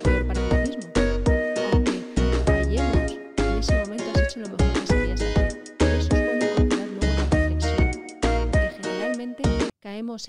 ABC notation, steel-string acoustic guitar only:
X:1
M:4/4
L:1/8
Q:1/4=99
K:G#dor
V:1 name="Steel-string acoustic guitar"
z [B,FAd] z [B,FAd] z [B,FAd] z [B,FAd] | z [CEGc] z [CEGc] z [CEGc] z [CEGc] | z [DGBd] z [DGBd] z [DGBd] z [DGBd] | z [DFAd] z [DFAd] z [DFAd] z [DFAd] |]